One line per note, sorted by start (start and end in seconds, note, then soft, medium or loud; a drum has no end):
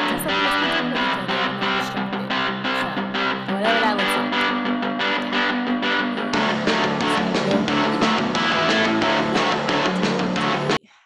0.00 0.10 D3 medium
0.00 0.11 F#3 loud
0.00 0.11 A3 loud
0.12 0.27 D3 medium
0.12 0.27 F#3 medium
0.28 0.44 G3 medium
0.28 0.45 D4 medium
0.28 0.45 G4 medium
0.45 0.61 G3 medium
0.45 0.61 D4 loud
0.45 0.62 G4 medium
0.62 0.77 E3 medium
0.62 0.77 B3 medium
0.62 0.79 E4 medium
0.78 0.94 E3 medium
0.78 0.94 B3 medium
0.95 1.11 C3 medium
0.95 1.11 G3 medium
0.95 1.12 C4 loud
1.12 1.27 C3 medium
1.12 1.28 G3 medium
1.28 1.44 C3 medium
1.28 1.44 G3 loud
1.28 1.45 C4 loud
1.45 1.60 C3 medium
1.45 1.61 G3 medium
1.61 1.78 C3 medium
1.61 1.79 G3 medium
1.61 1.79 C4 medium
1.80 1.95 C3 medium
1.80 1.95 G3 medium
1.97 2.11 C3 medium
1.97 2.12 G3 medium
2.13 2.28 C3 medium
2.13 2.29 G3 medium
2.30 2.46 C3 medium
2.30 2.46 G3 loud
2.30 2.47 C4 loud
2.48 2.62 C3 medium
2.48 2.63 G3 medium
2.64 2.80 C3 medium
2.64 2.80 G3 medium
2.64 2.80 C4 medium
2.81 2.95 C3 medium
2.81 2.96 G3 medium
2.97 3.12 C3 medium
2.97 3.13 G3 medium
3.14 3.30 C3 loud
3.14 3.30 G3 loud
3.14 3.30 C4 loud
3.31 3.46 C3 medium
3.31 3.47 G3 medium
3.48 3.63 C3 medium
3.48 3.63 G3 medium
3.64 3.80 G3 medium
3.64 3.81 B3 medium
3.64 3.81 D4 medium
3.82 3.97 G3 medium
3.82 3.97 B3 medium
3.98 4.14 G3 loud
3.98 4.15 B3 medium
3.98 4.15 D4 medium
4.16 4.31 G3 medium
4.16 4.31 B3 medium
4.32 4.47 G3 medium
4.32 4.48 B3 loud
4.32 4.48 D4 medium
4.49 4.64 G3 medium
4.49 4.64 B3 medium
4.65 4.81 G3 medium
4.65 4.81 B3 medium
4.82 4.97 G3 medium
4.82 4.98 B3 medium
4.99 5.15 G3 medium
4.99 5.15 B3 medium
4.99 5.16 D4 loud
5.16 5.31 G3 medium
5.16 5.31 B3 medium
5.33 5.48 G3 medium
5.33 5.49 B3 loud
5.33 5.49 D4 loud
5.50 5.65 G3 medium
5.50 5.65 B3 medium
5.67 5.81 G3 medium
5.67 5.82 B3 medium
5.82 5.99 G3 loud
5.82 5.99 B3 medium
5.82 5.99 D4 loud
6.00 6.15 G3 medium
6.00 6.15 B3 medium
6.17 6.32 G3 medium
6.17 6.32 B3 medium
6.34 6.46 D2 medium
6.34 6.49 D3 medium
6.34 6.50 F#3 medium
6.34 6.50 A3 medium
6.34 6.50 D4 medium
6.34 kick loud
6.34 open hi-hat medium
6.50 6.63 D2 medium
6.50 6.65 D3 medium
6.50 6.66 F#3 medium
6.50 6.66 A3 medium
6.67 6.79 D2 loud
6.67 6.83 D3 medium
6.67 6.83 F#3 medium
6.67 6.83 A3 loud
6.67 6.84 D4 loud
6.67 snare loud
6.67 open hi-hat soft
6.84 6.96 D2 medium
6.84 6.99 D3 medium
6.84 7.00 F#3 medium
6.84 6.99 A3 medium
6.84 kick medium
7.01 7.13 D2 medium
7.01 7.17 D3 medium
7.01 7.17 F#3 medium
7.01 7.17 A3 medium
7.01 7.17 D4 medium
7.01 kick loud
7.01 open hi-hat medium
7.17 7.30 F#2 medium
7.17 7.33 D3 medium
7.17 7.33 F#3 medium
7.17 7.33 A3 medium
7.17 kick medium
7.34 7.46 D2 medium
7.34 7.50 D3 medium
7.34 7.50 F#3 medium
7.34 7.50 A3 medium
7.34 snare loud
7.34 open hi-hat medium
7.51 7.64 B1 medium
7.51 7.67 D3 medium
7.51 7.67 F#3 medium
7.51 7.66 A3 medium
7.51 kick medium
7.68 7.80 D2 medium
7.68 7.84 D3 medium
7.68 7.84 F#3 loud
7.68 7.85 A3 loud
7.68 7.84 D4 medium
7.68 kick loud
7.68 open hi-hat medium
7.84 7.97 D2 medium
7.84 8.00 D3 medium
7.84 8.00 F#3 medium
7.84 8.00 A3 medium
8.01 8.13 D2 loud
8.01 8.17 D3 medium
8.01 8.17 F#3 loud
8.01 8.18 A3 loud
8.01 8.17 D4 loud
8.01 snare loud
8.01 open hi-hat medium
8.18 8.30 B2 medium
8.18 8.33 D3 medium
8.18 8.33 F#3 medium
8.18 8.34 A3 medium
8.18 kick medium
8.35 8.47 E1 medium
8.35 8.50 E3 medium
8.35 8.51 B3 medium
8.35 8.51 E4 loud
8.35 kick loud
8.35 open hi-hat medium
8.51 8.64 G#1 medium
8.51 8.67 E3 loud
8.51 8.68 B3 loud
8.51 8.67 E4 loud
8.51 kick medium
8.68 8.80 A1 medium
8.68 8.84 A3 medium
8.68 8.84 E4 medium
8.68 8.85 A4 loud
8.68 snare loud
8.68 open hi-hat medium
8.85 8.98 A1 loud
8.85 9.00 A3 medium
8.85 9.01 E4 medium
8.85 kick medium
9.01 9.14 D2 loud
9.01 9.17 D3 medium
9.01 9.18 F#3 medium
9.01 9.18 A3 loud
9.01 kick loud
9.01 open hi-hat medium
9.18 9.31 D2 medium
9.18 9.34 D3 medium
9.18 9.34 F#3 medium
9.35 9.48 D2 medium
9.35 9.51 D3 medium
9.35 9.51 F#3 medium
9.35 9.52 A3 loud
9.35 snare loud
9.35 open hi-hat medium
9.52 9.65 D2 medium
9.52 9.67 D3 medium
9.52 9.68 F#3 medium
9.52 kick medium
9.68 9.81 D2 medium
9.68 9.84 D3 medium
9.68 9.85 F#3 medium
9.68 9.85 A3 loud
9.68 kick loud
9.68 open hi-hat medium
9.86 9.98 F#2 loud
9.86 10.01 D3 medium
9.86 10.01 F#3 medium
9.86 kick medium
10.02 10.15 D2 medium
10.02 10.18 D3 medium
10.02 10.18 F#3 medium
10.02 snare loud
10.02 open hi-hat medium
10.19 10.32 B1 medium
10.19 10.35 D3 medium
10.19 10.35 F#3 medium
10.19 kick medium
10.36 10.48 D2 medium
10.36 10.52 D3 medium
10.36 10.52 F#3 medium
10.36 10.53 A3 loud
10.36 kick loud
10.36 open hi-hat medium
10.53 10.66 D2 medium
10.53 10.69 D3 medium
10.53 10.69 F#3 medium
10.69 10.77 D2 loud
10.69 10.77 D3 medium
10.69 10.77 F#3 loud
10.69 10.77 A3 loud
10.69 snare loud
10.69 open hi-hat medium